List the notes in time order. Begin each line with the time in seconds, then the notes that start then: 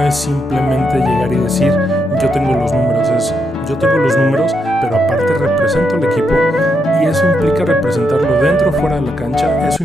Already playing: D2 G3 A3 B3 D4 F#5
0.24 G3 B3 D4
0.51 D2 F#5
0.68 E5
0.78 F#3 A3 D4 F#5
0.99 F#5
1.06 A2 A5
1.33 F#3 A3 D4
1.60 G2 D5
1.78 C#5
1.88 G3 B3 D4 D5
2.10 D5
2.15 D2 E5
2.31 F#5
2.44 G3 B3 D4 G5
2.55 E5 F#5
2.70 A2 E5
2.99 A3 C#4 E4
3.27 E2
3.54 A3 C#4 E4
3.81 A2 C#5
3.97 B4
4.09 A3 C#4 E4 C#5
4.32 A3 C#5
4.36 C#4 E4 E5
4.53 F#5
4.64 A3 C#4 E4 G5
4.86 F#5
4.91 G2 E5
5.11 C#5 D5
5.19 G3 B3 D4 B4
5.40 B4
5.46 G3 B3 D4 D5
5.60 C#5
5.73 G3 B3 D4 B4
6.01 A2 B4
6.17 A4
6.28 E3 A3 C#4 B4
6.52 B4
6.56 E3 A3 C#4 C#5
6.74 D5
6.84 E3 A3 C#4 E5
7.06 D5
7.11 G2 C#5
7.34 B4
7.38 G3 B3 D4 A4
7.62 G3 A4
7.66 B3 D4 C#5
7.83 B4
7.94 G3 B3 D4 A4
8.22 D2 D5
8.41 C#5
8.49 G3 B3 D4 D5
8.72 D5
8.77 G3 B3 D4 F#5
9.06 G3 B3 D4
9.33 D2 F#5
9.47 E5
9.58 F#3 A3 D4 F#5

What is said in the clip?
es simplemente llegar y decir yo tengo los números, es yo tengo los números, pero aparte represento al equipo y eso implica representarlo dentro o fuera de la cancha, eso